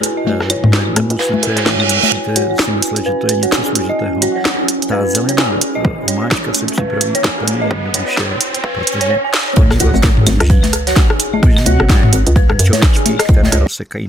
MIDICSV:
0, 0, Header, 1, 9, 480
1, 0, Start_track
1, 0, Key_signature, 4, "minor"
1, 0, Tempo, 465116
1, 275, Time_signature, 4, 2, 24, 8
1, 14107, End_track
2, 0, Start_track
2, 0, Title_t, "Synth bell"
2, 0, Program_c, 0, 98
2, 178, Note_on_c, 0, 75, 92
2, 245, Note_off_c, 0, 75, 0
2, 516, Note_on_c, 0, 73, 72
2, 581, Note_off_c, 0, 73, 0
2, 657, Note_on_c, 0, 73, 73
2, 684, Note_off_c, 0, 73, 0
2, 1236, Note_on_c, 0, 71, 95
2, 1333, Note_off_c, 0, 71, 0
2, 1618, Note_on_c, 0, 73, 70
2, 1644, Note_off_c, 0, 73, 0
2, 1716, Note_on_c, 0, 73, 97
2, 1781, Note_off_c, 0, 73, 0
2, 1857, Note_on_c, 0, 80, 73
2, 1902, Note_off_c, 0, 80, 0
2, 2097, Note_on_c, 0, 73, 72
2, 2124, Note_off_c, 0, 73, 0
2, 2435, Note_on_c, 0, 73, 72
2, 2500, Note_off_c, 0, 73, 0
2, 2578, Note_on_c, 0, 73, 73
2, 2604, Note_off_c, 0, 73, 0
2, 3155, Note_on_c, 0, 71, 97
2, 3253, Note_off_c, 0, 71, 0
2, 3537, Note_on_c, 0, 73, 68
2, 3564, Note_off_c, 0, 73, 0
2, 3635, Note_on_c, 0, 80, 78
2, 3700, Note_off_c, 0, 80, 0
2, 3778, Note_on_c, 0, 68, 71
2, 3804, Note_off_c, 0, 68, 0
2, 4017, Note_on_c, 0, 75, 94
2, 4084, Note_off_c, 0, 75, 0
2, 4355, Note_on_c, 0, 73, 76
2, 4420, Note_off_c, 0, 73, 0
2, 4498, Note_on_c, 0, 73, 74
2, 4524, Note_off_c, 0, 73, 0
2, 5075, Note_on_c, 0, 71, 99
2, 5173, Note_off_c, 0, 71, 0
2, 5457, Note_on_c, 0, 73, 73
2, 5484, Note_off_c, 0, 73, 0
2, 5554, Note_on_c, 0, 80, 79
2, 5620, Note_off_c, 0, 80, 0
2, 5696, Note_on_c, 0, 68, 74
2, 5724, Note_off_c, 0, 68, 0
2, 5936, Note_on_c, 0, 75, 97
2, 6004, Note_off_c, 0, 75, 0
2, 6274, Note_on_c, 0, 73, 74
2, 6340, Note_off_c, 0, 73, 0
2, 6417, Note_on_c, 0, 73, 78
2, 6444, Note_off_c, 0, 73, 0
2, 6994, Note_on_c, 0, 71, 100
2, 7093, Note_off_c, 0, 71, 0
2, 7377, Note_on_c, 0, 73, 74
2, 7404, Note_off_c, 0, 73, 0
2, 7474, Note_on_c, 0, 80, 79
2, 7540, Note_off_c, 0, 80, 0
2, 7618, Note_on_c, 0, 68, 76
2, 7644, Note_off_c, 0, 68, 0
2, 7857, Note_on_c, 0, 75, 96
2, 7924, Note_off_c, 0, 75, 0
2, 8195, Note_on_c, 0, 73, 76
2, 8260, Note_off_c, 0, 73, 0
2, 8337, Note_on_c, 0, 73, 80
2, 8364, Note_off_c, 0, 73, 0
2, 8915, Note_on_c, 0, 71, 104
2, 9013, Note_off_c, 0, 71, 0
2, 9297, Note_on_c, 0, 73, 74
2, 9324, Note_off_c, 0, 73, 0
2, 9395, Note_on_c, 0, 73, 101
2, 9460, Note_off_c, 0, 73, 0
2, 9538, Note_on_c, 0, 80, 77
2, 9583, Note_off_c, 0, 80, 0
2, 9779, Note_on_c, 0, 73, 78
2, 9805, Note_off_c, 0, 73, 0
2, 10116, Note_on_c, 0, 73, 78
2, 10181, Note_off_c, 0, 73, 0
2, 10258, Note_on_c, 0, 73, 78
2, 10285, Note_off_c, 0, 73, 0
2, 10835, Note_on_c, 0, 71, 100
2, 10933, Note_off_c, 0, 71, 0
2, 11217, Note_on_c, 0, 73, 71
2, 11244, Note_off_c, 0, 73, 0
2, 11315, Note_on_c, 0, 80, 81
2, 11380, Note_off_c, 0, 80, 0
2, 11458, Note_on_c, 0, 68, 78
2, 11485, Note_off_c, 0, 68, 0
2, 11698, Note_on_c, 0, 75, 104
2, 11765, Note_off_c, 0, 75, 0
2, 12035, Note_on_c, 0, 73, 77
2, 12100, Note_off_c, 0, 73, 0
2, 12178, Note_on_c, 0, 73, 77
2, 12204, Note_off_c, 0, 73, 0
2, 12754, Note_on_c, 0, 71, 106
2, 12852, Note_off_c, 0, 71, 0
2, 13137, Note_on_c, 0, 73, 74
2, 13164, Note_off_c, 0, 73, 0
2, 13233, Note_on_c, 0, 80, 83
2, 13299, Note_off_c, 0, 80, 0
2, 13376, Note_on_c, 0, 68, 77
2, 13403, Note_off_c, 0, 68, 0
2, 13617, Note_on_c, 0, 75, 101
2, 13684, Note_off_c, 0, 75, 0
2, 13955, Note_on_c, 0, 73, 76
2, 14020, Note_off_c, 0, 73, 0
2, 14107, End_track
3, 0, Start_track
3, 0, Title_t, "Ambient pad"
3, 0, Program_c, 1, 92
3, 0, Note_on_c, 1, 64, 88
3, 0, Note_on_c, 1, 66, 72
3, 0, Note_on_c, 1, 71, 87
3, 0, Note_on_c, 1, 80, 85
3, 2195, Note_on_c, 1, 61, 87
3, 9394, Note_off_c, 1, 64, 0
3, 9395, Note_off_c, 1, 61, 0
3, 9395, Note_off_c, 1, 66, 0
3, 9395, Note_off_c, 1, 71, 0
3, 9395, Note_off_c, 1, 80, 0
3, 14107, End_track
4, 0, Start_track
4, 0, Title_t, "Digital synth lead"
4, 0, Program_c, 2, 84
4, 2435, Note_on_c, 2, 66, 89
4, 2526, Note_off_c, 2, 66, 0
4, 2579, Note_on_c, 2, 66, 78
4, 2641, Note_off_c, 2, 66, 0
4, 3537, Note_on_c, 2, 66, 93
4, 3667, Note_off_c, 2, 66, 0
4, 4355, Note_on_c, 2, 66, 98
4, 4835, Note_off_c, 2, 66, 0
4, 10114, Note_on_c, 2, 66, 92
4, 10206, Note_off_c, 2, 66, 0
4, 10258, Note_on_c, 2, 66, 77
4, 10320, Note_off_c, 2, 66, 0
4, 11217, Note_on_c, 2, 66, 96
4, 11346, Note_off_c, 2, 66, 0
4, 12034, Note_on_c, 2, 66, 103
4, 12514, Note_off_c, 2, 66, 0
4, 14107, End_track
5, 0, Start_track
5, 0, Title_t, "FM bass"
5, 0, Program_c, 3, 39
5, 515, Note_on_c, 3, 37, 77
5, 628, Note_off_c, 3, 37, 0
5, 657, Note_on_c, 3, 32, 86
5, 735, Note_off_c, 3, 32, 0
5, 995, Note_on_c, 3, 32, 104
5, 1108, Note_off_c, 3, 32, 0
5, 1138, Note_on_c, 3, 37, 95
5, 1443, Note_off_c, 3, 37, 0
5, 1476, Note_on_c, 3, 42, 77
5, 1588, Note_off_c, 3, 42, 0
5, 9874, Note_on_c, 3, 37, 101
5, 10074, Note_off_c, 3, 37, 0
5, 10115, Note_on_c, 3, 37, 82
5, 10228, Note_off_c, 3, 37, 0
5, 10257, Note_on_c, 3, 32, 91
5, 10334, Note_off_c, 3, 32, 0
5, 10595, Note_on_c, 3, 32, 107
5, 10708, Note_off_c, 3, 32, 0
5, 10737, Note_on_c, 3, 37, 97
5, 11282, Note_off_c, 3, 37, 0
5, 12035, Note_on_c, 3, 37, 85
5, 12148, Note_off_c, 3, 37, 0
5, 12179, Note_on_c, 3, 32, 87
5, 12255, Note_off_c, 3, 32, 0
5, 12516, Note_on_c, 3, 32, 107
5, 12628, Note_off_c, 3, 32, 0
5, 12659, Note_on_c, 3, 37, 98
5, 12963, Note_off_c, 3, 37, 0
5, 12996, Note_on_c, 3, 42, 79
5, 13108, Note_off_c, 3, 42, 0
5, 13714, Note_on_c, 3, 37, 101
5, 13914, Note_off_c, 3, 37, 0
5, 13955, Note_on_c, 3, 37, 84
5, 14068, Note_off_c, 3, 37, 0
5, 14107, End_track
6, 0, Start_track
6, 0, Title_t, "Impact"
6, 0, Program_c, 4, 103
6, 9874, Note_on_c, 4, 60, 74
6, 11795, Note_off_c, 4, 60, 0
6, 14107, End_track
7, 0, Start_track
7, 0, Title_t, "Reverse cymbal"
7, 0, Program_c, 5, 119
7, 1235, Note_on_c, 5, 60, 71
7, 2195, Note_off_c, 5, 60, 0
7, 14107, End_track
8, 0, Start_track
8, 0, Title_t, "Riser"
8, 0, Program_c, 6, 103
8, 2194, Note_on_c, 6, 60, 79
8, 9395, Note_off_c, 6, 60, 0
8, 14107, End_track
9, 0, Start_track
9, 0, Title_t, "Drums"
9, 35, Note_on_c, 9, 42, 90
9, 41, Note_off_c, 9, 42, 0
9, 41, Note_on_c, 9, 42, 64
9, 144, Note_off_c, 9, 42, 0
9, 274, Note_on_c, 9, 63, 44
9, 278, Note_on_c, 9, 42, 85
9, 378, Note_off_c, 9, 63, 0
9, 382, Note_off_c, 9, 42, 0
9, 417, Note_on_c, 9, 37, 37
9, 419, Note_on_c, 9, 38, 51
9, 515, Note_on_c, 9, 42, 91
9, 515, Note_on_c, 9, 75, 60
9, 518, Note_off_c, 9, 42, 0
9, 518, Note_on_c, 9, 42, 60
9, 521, Note_off_c, 9, 37, 0
9, 523, Note_off_c, 9, 38, 0
9, 618, Note_off_c, 9, 75, 0
9, 621, Note_off_c, 9, 42, 0
9, 657, Note_on_c, 9, 45, 86
9, 657, Note_on_c, 9, 63, 45
9, 755, Note_on_c, 9, 38, 88
9, 757, Note_on_c, 9, 42, 89
9, 761, Note_off_c, 9, 45, 0
9, 761, Note_off_c, 9, 63, 0
9, 858, Note_off_c, 9, 38, 0
9, 861, Note_off_c, 9, 42, 0
9, 994, Note_on_c, 9, 42, 89
9, 995, Note_on_c, 9, 37, 71
9, 995, Note_on_c, 9, 63, 45
9, 1001, Note_off_c, 9, 42, 0
9, 1001, Note_on_c, 9, 42, 69
9, 1099, Note_off_c, 9, 37, 0
9, 1099, Note_off_c, 9, 63, 0
9, 1104, Note_off_c, 9, 42, 0
9, 1137, Note_on_c, 9, 42, 36
9, 1229, Note_off_c, 9, 42, 0
9, 1229, Note_on_c, 9, 38, 97
9, 1229, Note_on_c, 9, 42, 78
9, 1332, Note_off_c, 9, 42, 0
9, 1333, Note_off_c, 9, 38, 0
9, 1378, Note_on_c, 9, 63, 43
9, 1469, Note_on_c, 9, 42, 54
9, 1474, Note_off_c, 9, 42, 0
9, 1474, Note_on_c, 9, 42, 90
9, 1481, Note_off_c, 9, 63, 0
9, 1578, Note_off_c, 9, 42, 0
9, 1615, Note_on_c, 9, 38, 105
9, 1617, Note_on_c, 9, 42, 36
9, 1713, Note_off_c, 9, 38, 0
9, 1713, Note_on_c, 9, 38, 84
9, 1715, Note_on_c, 9, 37, 35
9, 1715, Note_on_c, 9, 63, 43
9, 1721, Note_off_c, 9, 42, 0
9, 1817, Note_off_c, 9, 38, 0
9, 1818, Note_off_c, 9, 37, 0
9, 1818, Note_off_c, 9, 63, 0
9, 1857, Note_on_c, 9, 75, 62
9, 1859, Note_on_c, 9, 42, 55
9, 1954, Note_off_c, 9, 42, 0
9, 1954, Note_on_c, 9, 42, 93
9, 1960, Note_off_c, 9, 75, 0
9, 1966, Note_off_c, 9, 42, 0
9, 1966, Note_on_c, 9, 42, 65
9, 2069, Note_off_c, 9, 42, 0
9, 2096, Note_on_c, 9, 63, 44
9, 2101, Note_on_c, 9, 38, 47
9, 2199, Note_off_c, 9, 63, 0
9, 2204, Note_off_c, 9, 38, 0
9, 2434, Note_on_c, 9, 42, 91
9, 2537, Note_off_c, 9, 42, 0
9, 2674, Note_on_c, 9, 38, 95
9, 2777, Note_off_c, 9, 38, 0
9, 2915, Note_on_c, 9, 42, 89
9, 3018, Note_off_c, 9, 42, 0
9, 3057, Note_on_c, 9, 42, 34
9, 3160, Note_off_c, 9, 42, 0
9, 3395, Note_on_c, 9, 42, 89
9, 3498, Note_off_c, 9, 42, 0
9, 3537, Note_on_c, 9, 42, 35
9, 3635, Note_on_c, 9, 38, 92
9, 3640, Note_off_c, 9, 42, 0
9, 3738, Note_off_c, 9, 38, 0
9, 3874, Note_on_c, 9, 42, 91
9, 3977, Note_off_c, 9, 42, 0
9, 4354, Note_on_c, 9, 42, 92
9, 4458, Note_off_c, 9, 42, 0
9, 4594, Note_on_c, 9, 38, 96
9, 4697, Note_off_c, 9, 38, 0
9, 4834, Note_on_c, 9, 42, 96
9, 4937, Note_off_c, 9, 42, 0
9, 4976, Note_on_c, 9, 42, 38
9, 5080, Note_off_c, 9, 42, 0
9, 5314, Note_on_c, 9, 42, 94
9, 5417, Note_off_c, 9, 42, 0
9, 5457, Note_on_c, 9, 42, 38
9, 5554, Note_on_c, 9, 38, 94
9, 5560, Note_off_c, 9, 42, 0
9, 5657, Note_off_c, 9, 38, 0
9, 5794, Note_on_c, 9, 42, 95
9, 5897, Note_off_c, 9, 42, 0
9, 6034, Note_on_c, 9, 36, 124
9, 6137, Note_off_c, 9, 36, 0
9, 6274, Note_on_c, 9, 42, 98
9, 6377, Note_off_c, 9, 42, 0
9, 6513, Note_on_c, 9, 36, 126
9, 6513, Note_on_c, 9, 38, 98
9, 6617, Note_off_c, 9, 36, 0
9, 6617, Note_off_c, 9, 38, 0
9, 6754, Note_on_c, 9, 42, 98
9, 6857, Note_off_c, 9, 42, 0
9, 6896, Note_on_c, 9, 42, 39
9, 6994, Note_on_c, 9, 36, 121
9, 6999, Note_off_c, 9, 42, 0
9, 7097, Note_off_c, 9, 36, 0
9, 7234, Note_on_c, 9, 42, 98
9, 7337, Note_off_c, 9, 42, 0
9, 7377, Note_on_c, 9, 42, 39
9, 7474, Note_on_c, 9, 36, 122
9, 7474, Note_on_c, 9, 38, 97
9, 7480, Note_off_c, 9, 42, 0
9, 7577, Note_off_c, 9, 36, 0
9, 7577, Note_off_c, 9, 38, 0
9, 7715, Note_on_c, 9, 42, 98
9, 7818, Note_off_c, 9, 42, 0
9, 7954, Note_on_c, 9, 36, 119
9, 8057, Note_off_c, 9, 36, 0
9, 8195, Note_on_c, 9, 42, 99
9, 8298, Note_off_c, 9, 42, 0
9, 8434, Note_on_c, 9, 36, 126
9, 8435, Note_on_c, 9, 38, 94
9, 8537, Note_off_c, 9, 36, 0
9, 8538, Note_off_c, 9, 38, 0
9, 8675, Note_on_c, 9, 42, 99
9, 8778, Note_off_c, 9, 42, 0
9, 8818, Note_on_c, 9, 42, 38
9, 8913, Note_on_c, 9, 36, 122
9, 8921, Note_off_c, 9, 42, 0
9, 9017, Note_off_c, 9, 36, 0
9, 9155, Note_on_c, 9, 42, 98
9, 9258, Note_off_c, 9, 42, 0
9, 9297, Note_on_c, 9, 42, 40
9, 9401, Note_off_c, 9, 42, 0
9, 9635, Note_on_c, 9, 38, 95
9, 9738, Note_off_c, 9, 38, 0
9, 9867, Note_on_c, 9, 42, 93
9, 9874, Note_on_c, 9, 36, 120
9, 9875, Note_on_c, 9, 63, 44
9, 9970, Note_off_c, 9, 42, 0
9, 9977, Note_off_c, 9, 36, 0
9, 9978, Note_off_c, 9, 63, 0
9, 10015, Note_on_c, 9, 38, 53
9, 10018, Note_on_c, 9, 37, 84
9, 10109, Note_on_c, 9, 42, 72
9, 10115, Note_off_c, 9, 42, 0
9, 10115, Note_on_c, 9, 42, 95
9, 10118, Note_off_c, 9, 38, 0
9, 10121, Note_off_c, 9, 37, 0
9, 10218, Note_off_c, 9, 42, 0
9, 10258, Note_on_c, 9, 63, 47
9, 10346, Note_on_c, 9, 42, 86
9, 10353, Note_on_c, 9, 38, 119
9, 10354, Note_off_c, 9, 38, 0
9, 10354, Note_on_c, 9, 36, 125
9, 10354, Note_on_c, 9, 37, 41
9, 10354, Note_on_c, 9, 38, 102
9, 10361, Note_off_c, 9, 63, 0
9, 10450, Note_off_c, 9, 42, 0
9, 10457, Note_off_c, 9, 36, 0
9, 10457, Note_off_c, 9, 38, 0
9, 10458, Note_off_c, 9, 37, 0
9, 10496, Note_on_c, 9, 45, 99
9, 10591, Note_on_c, 9, 42, 67
9, 10594, Note_off_c, 9, 42, 0
9, 10594, Note_on_c, 9, 42, 96
9, 10594, Note_on_c, 9, 63, 46
9, 10594, Note_on_c, 9, 75, 66
9, 10598, Note_on_c, 9, 38, 48
9, 10600, Note_off_c, 9, 45, 0
9, 10698, Note_off_c, 9, 42, 0
9, 10698, Note_off_c, 9, 63, 0
9, 10698, Note_off_c, 9, 75, 0
9, 10701, Note_off_c, 9, 38, 0
9, 10736, Note_on_c, 9, 37, 85
9, 10737, Note_on_c, 9, 42, 38
9, 10833, Note_off_c, 9, 42, 0
9, 10833, Note_on_c, 9, 42, 91
9, 10834, Note_on_c, 9, 36, 120
9, 10840, Note_off_c, 9, 37, 0
9, 10936, Note_off_c, 9, 42, 0
9, 10937, Note_off_c, 9, 36, 0
9, 10969, Note_on_c, 9, 38, 57
9, 10977, Note_on_c, 9, 42, 30
9, 10977, Note_on_c, 9, 63, 45
9, 11072, Note_off_c, 9, 38, 0
9, 11072, Note_off_c, 9, 42, 0
9, 11072, Note_on_c, 9, 42, 68
9, 11074, Note_on_c, 9, 37, 41
9, 11075, Note_off_c, 9, 42, 0
9, 11075, Note_on_c, 9, 42, 91
9, 11080, Note_off_c, 9, 63, 0
9, 11177, Note_off_c, 9, 37, 0
9, 11178, Note_off_c, 9, 42, 0
9, 11218, Note_on_c, 9, 38, 45
9, 11218, Note_on_c, 9, 42, 38
9, 11311, Note_off_c, 9, 42, 0
9, 11311, Note_on_c, 9, 42, 89
9, 11312, Note_off_c, 9, 38, 0
9, 11312, Note_on_c, 9, 38, 121
9, 11314, Note_on_c, 9, 36, 117
9, 11314, Note_on_c, 9, 63, 45
9, 11315, Note_off_c, 9, 38, 0
9, 11315, Note_on_c, 9, 38, 97
9, 11414, Note_off_c, 9, 42, 0
9, 11417, Note_off_c, 9, 36, 0
9, 11417, Note_off_c, 9, 63, 0
9, 11419, Note_off_c, 9, 38, 0
9, 11456, Note_on_c, 9, 37, 87
9, 11552, Note_on_c, 9, 42, 76
9, 11555, Note_off_c, 9, 42, 0
9, 11555, Note_on_c, 9, 42, 97
9, 11560, Note_off_c, 9, 37, 0
9, 11658, Note_off_c, 9, 42, 0
9, 11696, Note_on_c, 9, 63, 45
9, 11793, Note_on_c, 9, 37, 40
9, 11794, Note_on_c, 9, 36, 120
9, 11795, Note_on_c, 9, 42, 97
9, 11799, Note_off_c, 9, 63, 0
9, 11896, Note_off_c, 9, 37, 0
9, 11897, Note_off_c, 9, 36, 0
9, 11898, Note_off_c, 9, 42, 0
9, 11935, Note_on_c, 9, 75, 63
9, 11938, Note_on_c, 9, 38, 50
9, 12033, Note_on_c, 9, 42, 66
9, 12034, Note_on_c, 9, 63, 47
9, 12036, Note_off_c, 9, 42, 0
9, 12036, Note_on_c, 9, 42, 101
9, 12039, Note_off_c, 9, 75, 0
9, 12041, Note_off_c, 9, 38, 0
9, 12137, Note_off_c, 9, 63, 0
9, 12139, Note_off_c, 9, 42, 0
9, 12176, Note_on_c, 9, 37, 80
9, 12274, Note_on_c, 9, 36, 126
9, 12276, Note_on_c, 9, 38, 103
9, 12278, Note_on_c, 9, 42, 91
9, 12279, Note_off_c, 9, 37, 0
9, 12281, Note_off_c, 9, 38, 0
9, 12281, Note_on_c, 9, 38, 115
9, 12377, Note_off_c, 9, 36, 0
9, 12381, Note_off_c, 9, 42, 0
9, 12384, Note_off_c, 9, 38, 0
9, 12417, Note_on_c, 9, 45, 101
9, 12417, Note_on_c, 9, 63, 48
9, 12515, Note_on_c, 9, 42, 97
9, 12516, Note_off_c, 9, 42, 0
9, 12516, Note_on_c, 9, 42, 68
9, 12520, Note_off_c, 9, 45, 0
9, 12520, Note_off_c, 9, 63, 0
9, 12620, Note_off_c, 9, 42, 0
9, 12658, Note_on_c, 9, 42, 39
9, 12753, Note_on_c, 9, 63, 49
9, 12754, Note_off_c, 9, 42, 0
9, 12754, Note_on_c, 9, 36, 117
9, 12754, Note_on_c, 9, 42, 88
9, 12856, Note_off_c, 9, 63, 0
9, 12857, Note_off_c, 9, 36, 0
9, 12857, Note_off_c, 9, 42, 0
9, 12896, Note_on_c, 9, 37, 83
9, 12996, Note_on_c, 9, 42, 98
9, 12999, Note_off_c, 9, 37, 0
9, 13002, Note_off_c, 9, 42, 0
9, 13002, Note_on_c, 9, 42, 72
9, 13105, Note_off_c, 9, 42, 0
9, 13136, Note_on_c, 9, 63, 48
9, 13138, Note_on_c, 9, 42, 44
9, 13141, Note_on_c, 9, 38, 39
9, 13234, Note_on_c, 9, 36, 124
9, 13234, Note_on_c, 9, 37, 39
9, 13234, Note_on_c, 9, 75, 62
9, 13235, Note_off_c, 9, 38, 0
9, 13235, Note_on_c, 9, 38, 97
9, 13238, Note_off_c, 9, 38, 0
9, 13238, Note_on_c, 9, 38, 111
9, 13239, Note_off_c, 9, 63, 0
9, 13241, Note_off_c, 9, 42, 0
9, 13241, Note_on_c, 9, 42, 85
9, 13337, Note_off_c, 9, 36, 0
9, 13337, Note_off_c, 9, 37, 0
9, 13337, Note_off_c, 9, 75, 0
9, 13342, Note_off_c, 9, 38, 0
9, 13344, Note_off_c, 9, 42, 0
9, 13378, Note_on_c, 9, 42, 31
9, 13474, Note_on_c, 9, 63, 45
9, 13475, Note_off_c, 9, 42, 0
9, 13475, Note_on_c, 9, 42, 97
9, 13487, Note_off_c, 9, 42, 0
9, 13487, Note_on_c, 9, 42, 70
9, 13577, Note_off_c, 9, 63, 0
9, 13590, Note_off_c, 9, 42, 0
9, 13612, Note_on_c, 9, 38, 48
9, 13616, Note_on_c, 9, 37, 80
9, 13618, Note_on_c, 9, 42, 50
9, 13712, Note_off_c, 9, 42, 0
9, 13712, Note_on_c, 9, 42, 93
9, 13714, Note_on_c, 9, 36, 126
9, 13715, Note_off_c, 9, 38, 0
9, 13719, Note_off_c, 9, 37, 0
9, 13815, Note_off_c, 9, 42, 0
9, 13817, Note_off_c, 9, 36, 0
9, 13857, Note_on_c, 9, 63, 47
9, 13866, Note_on_c, 9, 38, 54
9, 13954, Note_on_c, 9, 37, 39
9, 13956, Note_on_c, 9, 42, 100
9, 13959, Note_off_c, 9, 42, 0
9, 13959, Note_on_c, 9, 42, 67
9, 13960, Note_off_c, 9, 63, 0
9, 13969, Note_off_c, 9, 38, 0
9, 14057, Note_off_c, 9, 37, 0
9, 14062, Note_off_c, 9, 42, 0
9, 14107, End_track
0, 0, End_of_file